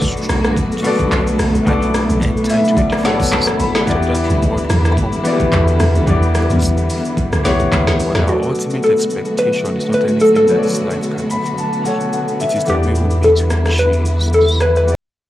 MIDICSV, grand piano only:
0, 0, Header, 1, 2, 480
1, 0, Start_track
1, 0, Key_signature, 2, "minor"
1, 0, Tempo, 550459
1, 1456, Time_signature, 4, 2, 24, 8
1, 13037, End_track
2, 0, Start_track
2, 0, Title_t, "Grand piano"
2, 0, Program_c, 0, 0
2, 0, Control_c, 0, 64, 127
2, 0, Note_on_c, 0, 47, 88
2, 0, Note_on_c, 0, 59, 80
2, 0, Note_on_c, 0, 69, 85
2, 0, Note_on_c, 0, 74, 100
2, 303, Note_off_c, 0, 47, 0
2, 308, Note_off_c, 0, 59, 0
2, 313, Note_off_c, 0, 69, 0
2, 347, Note_off_c, 0, 74, 0
2, 723, Note_on_c, 0, 47, 91
2, 733, Note_on_c, 0, 59, 83
2, 744, Note_on_c, 0, 69, 80
2, 754, Note_on_c, 0, 74, 103
2, 1315, Note_off_c, 0, 47, 0
2, 1320, Note_off_c, 0, 59, 0
2, 1326, Note_off_c, 0, 69, 0
2, 1331, Note_off_c, 0, 74, 0
2, 1443, Note_on_c, 0, 47, 89
2, 1454, Note_on_c, 0, 59, 82
2, 1464, Note_on_c, 0, 69, 84
2, 1475, Note_on_c, 0, 74, 101
2, 2180, Note_on_c, 0, 76, 76
2, 2222, Note_off_c, 0, 47, 0
2, 2228, Note_off_c, 0, 59, 0
2, 2233, Note_off_c, 0, 69, 0
2, 2238, Note_off_c, 0, 74, 0
2, 2401, Note_off_c, 0, 76, 0
2, 2420, Note_on_c, 0, 74, 78
2, 2641, Note_off_c, 0, 74, 0
2, 2644, Note_on_c, 0, 47, 89
2, 2654, Note_on_c, 0, 59, 83
2, 2659, Note_on_c, 0, 78, 77
2, 2665, Note_on_c, 0, 69, 86
2, 2676, Note_on_c, 0, 73, 79
2, 2728, Note_off_c, 0, 73, 0
2, 2732, Note_on_c, 0, 74, 100
2, 2881, Note_off_c, 0, 78, 0
2, 2899, Note_on_c, 0, 81, 77
2, 3121, Note_off_c, 0, 81, 0
2, 3140, Note_on_c, 0, 83, 73
2, 3235, Note_off_c, 0, 47, 0
2, 3241, Note_off_c, 0, 59, 0
2, 3246, Note_off_c, 0, 69, 0
2, 3280, Note_off_c, 0, 74, 0
2, 3361, Note_off_c, 0, 83, 0
2, 3365, Note_on_c, 0, 52, 89
2, 3375, Note_on_c, 0, 59, 78
2, 3385, Note_on_c, 0, 66, 64
2, 3388, Control_c, 0, 64, 0
2, 3396, Note_on_c, 0, 74, 101
2, 3442, Note_on_c, 0, 67, 83
2, 3443, Note_off_c, 0, 66, 0
2, 3548, Control_c, 0, 64, 127
2, 4143, Note_off_c, 0, 52, 0
2, 4148, Note_off_c, 0, 59, 0
2, 4159, Note_off_c, 0, 74, 0
2, 4182, Note_off_c, 0, 67, 0
2, 4564, Note_on_c, 0, 52, 91
2, 4575, Note_on_c, 0, 59, 82
2, 4586, Note_on_c, 0, 66, 65
2, 4596, Note_on_c, 0, 74, 95
2, 4642, Note_on_c, 0, 67, 81
2, 4643, Note_off_c, 0, 66, 0
2, 5156, Note_off_c, 0, 52, 0
2, 5161, Note_off_c, 0, 59, 0
2, 5172, Note_off_c, 0, 74, 0
2, 5195, Note_off_c, 0, 67, 0
2, 5285, Note_on_c, 0, 52, 88
2, 5295, Note_on_c, 0, 59, 80
2, 5306, Note_on_c, 0, 67, 81
2, 5316, Note_on_c, 0, 74, 93
2, 6063, Note_off_c, 0, 52, 0
2, 6068, Note_off_c, 0, 59, 0
2, 6074, Note_off_c, 0, 67, 0
2, 6079, Note_off_c, 0, 74, 0
2, 6484, Note_on_c, 0, 52, 85
2, 6494, Note_on_c, 0, 59, 81
2, 6505, Note_on_c, 0, 67, 79
2, 6515, Note_on_c, 0, 73, 99
2, 7075, Note_off_c, 0, 52, 0
2, 7081, Note_off_c, 0, 59, 0
2, 7086, Note_off_c, 0, 67, 0
2, 7091, Note_off_c, 0, 73, 0
2, 7187, Note_on_c, 0, 47, 63
2, 7208, Note_on_c, 0, 59, 58
2, 7227, Control_c, 0, 64, 0
2, 7229, Note_on_c, 0, 69, 58
2, 7250, Note_on_c, 0, 74, 68
2, 7362, Control_c, 0, 64, 127
2, 9087, Note_off_c, 0, 47, 0
2, 9097, Note_off_c, 0, 59, 0
2, 9107, Note_on_c, 0, 47, 63
2, 9108, Note_off_c, 0, 69, 0
2, 9118, Note_off_c, 0, 74, 0
2, 9128, Note_on_c, 0, 59, 59
2, 9149, Note_on_c, 0, 69, 59
2, 9170, Note_on_c, 0, 73, 58
2, 9215, Note_off_c, 0, 73, 0
2, 9226, Note_on_c, 0, 74, 72
2, 9860, Note_on_c, 0, 83, 73
2, 10081, Note_off_c, 0, 83, 0
2, 10100, Note_on_c, 0, 81, 70
2, 10297, Note_off_c, 0, 47, 0
2, 10308, Note_off_c, 0, 59, 0
2, 10319, Note_off_c, 0, 69, 0
2, 10322, Note_off_c, 0, 81, 0
2, 10324, Note_on_c, 0, 47, 58
2, 10335, Note_on_c, 0, 59, 55
2, 10340, Note_on_c, 0, 78, 66
2, 10345, Note_on_c, 0, 69, 54
2, 10355, Note_on_c, 0, 73, 66
2, 10358, Note_off_c, 0, 74, 0
2, 10561, Note_off_c, 0, 78, 0
2, 10579, Note_on_c, 0, 78, 68
2, 10801, Note_off_c, 0, 78, 0
2, 10818, Note_on_c, 0, 76, 66
2, 11027, Note_on_c, 0, 52, 63
2, 11035, Note_off_c, 0, 59, 0
2, 11040, Note_off_c, 0, 76, 0
2, 11048, Note_on_c, 0, 59, 60
2, 11050, Note_off_c, 0, 47, 0
2, 11060, Note_off_c, 0, 69, 0
2, 11066, Note_off_c, 0, 73, 0
2, 11069, Control_c, 0, 64, 0
2, 11069, Note_on_c, 0, 67, 56
2, 11090, Note_on_c, 0, 74, 74
2, 11229, Control_c, 0, 64, 127
2, 12927, Note_off_c, 0, 52, 0
2, 12937, Note_off_c, 0, 59, 0
2, 12947, Note_on_c, 0, 52, 62
2, 12948, Note_off_c, 0, 67, 0
2, 12958, Note_off_c, 0, 74, 0
2, 12969, Note_on_c, 0, 59, 60
2, 12989, Note_on_c, 0, 67, 58
2, 13011, Note_on_c, 0, 74, 70
2, 13037, Note_off_c, 0, 52, 0
2, 13037, Note_off_c, 0, 59, 0
2, 13037, Note_off_c, 0, 67, 0
2, 13037, Note_off_c, 0, 74, 0
2, 13037, End_track
0, 0, End_of_file